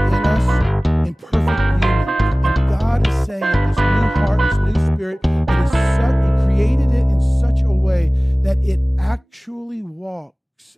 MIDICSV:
0, 0, Header, 1, 4, 480
1, 0, Start_track
1, 0, Key_signature, 0, "major"
1, 0, Tempo, 488202
1, 1791, Time_signature, 4, 2, 24, 8
1, 9710, End_track
2, 0, Start_track
2, 0, Title_t, "Clean electric guitar"
2, 0, Program_c, 0, 27
2, 110, Note_on_c, 0, 62, 58
2, 121, Note_on_c, 0, 65, 59
2, 129, Note_on_c, 0, 71, 66
2, 221, Note_off_c, 0, 71, 0
2, 229, Note_off_c, 0, 65, 0
2, 233, Note_on_c, 0, 71, 64
2, 239, Note_off_c, 0, 62, 0
2, 241, Note_on_c, 0, 65, 56
2, 251, Note_on_c, 0, 62, 52
2, 339, Note_off_c, 0, 62, 0
2, 343, Note_off_c, 0, 65, 0
2, 352, Note_off_c, 0, 71, 0
2, 471, Note_on_c, 0, 71, 75
2, 482, Note_on_c, 0, 65, 68
2, 490, Note_on_c, 0, 62, 61
2, 583, Note_off_c, 0, 62, 0
2, 589, Note_off_c, 0, 65, 0
2, 593, Note_off_c, 0, 71, 0
2, 1442, Note_on_c, 0, 70, 78
2, 1451, Note_on_c, 0, 67, 88
2, 1459, Note_on_c, 0, 61, 65
2, 1543, Note_off_c, 0, 61, 0
2, 1550, Note_off_c, 0, 67, 0
2, 1555, Note_on_c, 0, 61, 63
2, 1559, Note_off_c, 0, 70, 0
2, 1562, Note_on_c, 0, 67, 65
2, 1571, Note_on_c, 0, 70, 71
2, 1664, Note_off_c, 0, 70, 0
2, 1678, Note_off_c, 0, 67, 0
2, 1716, Note_off_c, 0, 61, 0
2, 1788, Note_on_c, 0, 63, 90
2, 1800, Note_on_c, 0, 65, 91
2, 1809, Note_on_c, 0, 72, 93
2, 1984, Note_off_c, 0, 63, 0
2, 1991, Note_off_c, 0, 65, 0
2, 1995, Note_off_c, 0, 72, 0
2, 2032, Note_on_c, 0, 63, 70
2, 2041, Note_on_c, 0, 65, 69
2, 2049, Note_on_c, 0, 72, 71
2, 2144, Note_off_c, 0, 72, 0
2, 2156, Note_off_c, 0, 65, 0
2, 2156, Note_on_c, 0, 72, 67
2, 2163, Note_off_c, 0, 63, 0
2, 2168, Note_on_c, 0, 65, 57
2, 2175, Note_on_c, 0, 63, 53
2, 2264, Note_off_c, 0, 63, 0
2, 2269, Note_off_c, 0, 65, 0
2, 2274, Note_off_c, 0, 72, 0
2, 2398, Note_on_c, 0, 72, 81
2, 2406, Note_on_c, 0, 65, 72
2, 2412, Note_on_c, 0, 63, 63
2, 2502, Note_off_c, 0, 63, 0
2, 2506, Note_off_c, 0, 65, 0
2, 2514, Note_off_c, 0, 72, 0
2, 3356, Note_on_c, 0, 72, 91
2, 3365, Note_on_c, 0, 65, 73
2, 3372, Note_on_c, 0, 63, 66
2, 3464, Note_off_c, 0, 63, 0
2, 3465, Note_off_c, 0, 65, 0
2, 3468, Note_on_c, 0, 62, 76
2, 3476, Note_on_c, 0, 65, 70
2, 3480, Note_off_c, 0, 72, 0
2, 3484, Note_on_c, 0, 71, 76
2, 3587, Note_off_c, 0, 71, 0
2, 3603, Note_off_c, 0, 65, 0
2, 3633, Note_off_c, 0, 62, 0
2, 3703, Note_on_c, 0, 62, 88
2, 3714, Note_on_c, 0, 65, 83
2, 3722, Note_on_c, 0, 71, 101
2, 3903, Note_off_c, 0, 62, 0
2, 3908, Note_off_c, 0, 65, 0
2, 3912, Note_off_c, 0, 71, 0
2, 3942, Note_on_c, 0, 62, 61
2, 3952, Note_on_c, 0, 65, 62
2, 3959, Note_on_c, 0, 71, 64
2, 4064, Note_off_c, 0, 71, 0
2, 4075, Note_off_c, 0, 65, 0
2, 4076, Note_on_c, 0, 71, 63
2, 4080, Note_off_c, 0, 62, 0
2, 4087, Note_on_c, 0, 65, 65
2, 4092, Note_on_c, 0, 62, 54
2, 4176, Note_off_c, 0, 62, 0
2, 4184, Note_off_c, 0, 65, 0
2, 4188, Note_off_c, 0, 71, 0
2, 4313, Note_on_c, 0, 71, 85
2, 4322, Note_on_c, 0, 65, 65
2, 4332, Note_on_c, 0, 62, 64
2, 4424, Note_off_c, 0, 62, 0
2, 4429, Note_off_c, 0, 65, 0
2, 4437, Note_off_c, 0, 71, 0
2, 5382, Note_on_c, 0, 61, 80
2, 5390, Note_on_c, 0, 67, 90
2, 5399, Note_on_c, 0, 70, 103
2, 5497, Note_off_c, 0, 70, 0
2, 5509, Note_off_c, 0, 67, 0
2, 5582, Note_off_c, 0, 61, 0
2, 5606, Note_on_c, 0, 60, 85
2, 5634, Note_on_c, 0, 64, 89
2, 5654, Note_on_c, 0, 69, 95
2, 9047, Note_off_c, 0, 60, 0
2, 9075, Note_off_c, 0, 64, 0
2, 9096, Note_off_c, 0, 69, 0
2, 9710, End_track
3, 0, Start_track
3, 0, Title_t, "Fingered electric bass"
3, 0, Program_c, 1, 33
3, 0, Note_on_c, 1, 31, 108
3, 141, Note_off_c, 1, 31, 0
3, 240, Note_on_c, 1, 38, 92
3, 323, Note_off_c, 1, 38, 0
3, 352, Note_on_c, 1, 35, 91
3, 593, Note_on_c, 1, 31, 84
3, 608, Note_off_c, 1, 35, 0
3, 770, Note_off_c, 1, 31, 0
3, 833, Note_on_c, 1, 39, 103
3, 1010, Note_off_c, 1, 39, 0
3, 1311, Note_on_c, 1, 39, 104
3, 1488, Note_off_c, 1, 39, 0
3, 1548, Note_on_c, 1, 31, 86
3, 1789, Note_off_c, 1, 31, 0
3, 1789, Note_on_c, 1, 32, 117
3, 1967, Note_off_c, 1, 32, 0
3, 2158, Note_on_c, 1, 32, 99
3, 2241, Note_off_c, 1, 32, 0
3, 2275, Note_on_c, 1, 36, 77
3, 2451, Note_off_c, 1, 36, 0
3, 2515, Note_on_c, 1, 36, 98
3, 2691, Note_off_c, 1, 36, 0
3, 2755, Note_on_c, 1, 29, 96
3, 2994, Note_off_c, 1, 29, 0
3, 2994, Note_on_c, 1, 36, 100
3, 3171, Note_off_c, 1, 36, 0
3, 3477, Note_on_c, 1, 31, 92
3, 3653, Note_off_c, 1, 31, 0
3, 3713, Note_on_c, 1, 31, 111
3, 3984, Note_off_c, 1, 31, 0
3, 4085, Note_on_c, 1, 38, 84
3, 4166, Note_off_c, 1, 38, 0
3, 4197, Note_on_c, 1, 35, 92
3, 4372, Note_off_c, 1, 35, 0
3, 4438, Note_on_c, 1, 31, 90
3, 4614, Note_off_c, 1, 31, 0
3, 4670, Note_on_c, 1, 39, 98
3, 4848, Note_off_c, 1, 39, 0
3, 5153, Note_on_c, 1, 39, 98
3, 5330, Note_off_c, 1, 39, 0
3, 5387, Note_on_c, 1, 35, 84
3, 5567, Note_off_c, 1, 35, 0
3, 5633, Note_on_c, 1, 36, 99
3, 8970, Note_off_c, 1, 36, 0
3, 9710, End_track
4, 0, Start_track
4, 0, Title_t, "Muted clean electric guitar strokes"
4, 350, Note_on_c, 9, 29, 38
4, 449, Note_off_c, 9, 29, 0
4, 595, Note_on_c, 9, 29, 53
4, 693, Note_off_c, 9, 29, 0
4, 722, Note_on_c, 9, 29, 52
4, 820, Note_off_c, 9, 29, 0
4, 836, Note_on_c, 9, 29, 39
4, 935, Note_off_c, 9, 29, 0
4, 965, Note_on_c, 9, 29, 43
4, 1063, Note_off_c, 9, 29, 0
4, 1207, Note_on_c, 9, 29, 52
4, 1305, Note_off_c, 9, 29, 0
4, 1319, Note_on_c, 9, 29, 41
4, 1417, Note_off_c, 9, 29, 0
4, 1676, Note_on_c, 9, 29, 41
4, 1774, Note_off_c, 9, 29, 0
4, 2276, Note_on_c, 9, 29, 33
4, 2374, Note_off_c, 9, 29, 0
4, 2513, Note_on_c, 9, 29, 42
4, 2612, Note_off_c, 9, 29, 0
4, 2637, Note_on_c, 9, 29, 43
4, 2735, Note_off_c, 9, 29, 0
4, 2750, Note_on_c, 9, 29, 44
4, 2849, Note_off_c, 9, 29, 0
4, 2879, Note_on_c, 9, 29, 44
4, 2977, Note_off_c, 9, 29, 0
4, 3122, Note_on_c, 9, 29, 52
4, 3220, Note_off_c, 9, 29, 0
4, 3230, Note_on_c, 9, 29, 40
4, 3328, Note_off_c, 9, 29, 0
4, 3598, Note_on_c, 9, 29, 48
4, 3697, Note_off_c, 9, 29, 0
4, 4188, Note_on_c, 9, 29, 34
4, 4286, Note_off_c, 9, 29, 0
4, 4436, Note_on_c, 9, 29, 51
4, 4534, Note_off_c, 9, 29, 0
4, 4557, Note_on_c, 9, 29, 42
4, 4656, Note_off_c, 9, 29, 0
4, 4672, Note_on_c, 9, 29, 41
4, 4770, Note_off_c, 9, 29, 0
4, 4795, Note_on_c, 9, 29, 52
4, 4893, Note_off_c, 9, 29, 0
4, 5037, Note_on_c, 9, 29, 59
4, 5135, Note_off_c, 9, 29, 0
4, 5150, Note_on_c, 9, 29, 47
4, 5249, Note_off_c, 9, 29, 0
4, 5272, Note_on_c, 9, 29, 55
4, 5371, Note_off_c, 9, 29, 0
4, 5509, Note_on_c, 9, 29, 46
4, 5607, Note_off_c, 9, 29, 0
4, 9710, End_track
0, 0, End_of_file